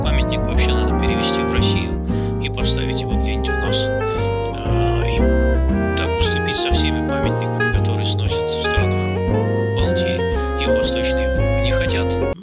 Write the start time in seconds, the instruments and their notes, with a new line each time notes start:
0.03 upright bass B1, steel-string acoustic guitar B2 F#3 A3 D#4, trombone section F#3 A3 B3 D#4
0.21 upright bass A1
0.38 upright bass F#1
0.54 upright bass C#2, steel-string acoustic guitar B2 F#3 A3 D#4, trombone section D#3 A3 B3 F#4
0.89 trombone section F3 A#3 C#4 G4, upright piano F3 A#3 D#4 G4
1.05 upright bass D#2, steel-string acoustic guitar D#3 G3 C#4 F4
1.56 upright bass G2, steel-string acoustic guitar D#3 G3 C#4 F4, upright piano F3 A#3 D#4 G4
1.75 upright bass D#2
1.92 upright bass C#2
2.07 upright bass G#1, trombone section C3 G#3 A#3 G4, upright piano F3 A#3 D#4 G4, steel-string acoustic guitar G#3 C4 G4 A#4
2.59 upright bass A#1, steel-string acoustic guitar G#3 C4 G4 A#4
3.09 upright bass C2, steel-string acoustic guitar G#3 C4 G4 A#4
3.48 alto saxophone G#4
3.62 upright bass G#1, steel-string acoustic guitar G#3 C4 G4 A#4
3.67 alto saxophone C5
4.01 alto saxophone A4
4.13 upright bass G1, steel-string acoustic guitar G2 F3 A#3 C#4, trombone section C#3 G3 F4
4.18 alto saxophone A#4
4.52 alto saxophone C#4
4.64 upright bass A#1, steel-string acoustic guitar G2 F3 A#3 C#4
4.71 alto saxophone F4
5.02 alto saxophone A#4
5.17 upright bass C2, steel-string acoustic guitar C3 G3 A#3 E4, trombone section C3 E4, upright piano A#3 C4 E4 G4
5.21 alto saxophone C5
5.55 alto saxophone E4
5.68 upright bass E2, steel-string acoustic guitar C3 G3 A#3 E4
5.73 alto saxophone G4
6.05 alto saxophone A#4
6.19 upright bass F2, trombone section D#3 G4 G#4, steel-string acoustic guitar F3 A#3 D#4 G#4
6.25 alto saxophone G#4
6.54 alto saxophone F4, muted upright bass stroke
6.71 upright bass D#2, steel-string acoustic guitar F3 A#3 D#4 G#4
6.77 alto saxophone D#4
7.08 alto saxophone C#4
7.22 upright bass A#2, steel-string acoustic guitar F3 A#3 D#4 G#4, upright piano A#3 D#4 G#4 C5
7.29 alto saxophone D#4
7.60 alto saxophone G#4
7.73 upright bass G2, steel-string acoustic guitar F3 A#3 D#4 G#4
8.24 upright bass D#2, trombone section C#3 D#4 F#4, steel-string acoustic guitar D#3 A#3 C#4 F#4
8.31 alto saxophone A#4
8.64 alto saxophone G#4
8.76 upright bass F#2, steel-string acoustic guitar D#3 A#3 C#4 F#4
8.82 alto saxophone F#4
9.16 alto saxophone A#4
9.27 upright bass G#2, steel-string acoustic guitar G#2 F#3 C4 F4, trombone section C3 F4, upright piano A#3 D#4 G#4 C5
9.34 alto saxophone A#4
9.79 upright bass F2, steel-string acoustic guitar G#2 F#3
9.83 steel-string acoustic guitar C4 F4, alto saxophone C5
10.18 alto saxophone A#4
10.32 upright bass C#2, steel-string acoustic guitar C#3 C4 F4 G#4, trombone section C4 C#4, alto saxophone G#4
10.65 upright piano A#3 D#4 G#4 C5, alto saxophone C5
10.83 upright bass C2, steel-string acoustic guitar C#3 C4 F4 G#4
10.87 alto saxophone C5
11.35 upright bass G#1, steel-string acoustic guitar C#3 C4 F4 G#4, alto saxophone C#5
11.71 alto saxophone C5
11.86 upright bass F1, steel-string acoustic guitar C#3 C4 F4 G#4, alto saxophone A#4
12.20 upright piano G#3 C#4 F#4 A#4, alto saxophone C#5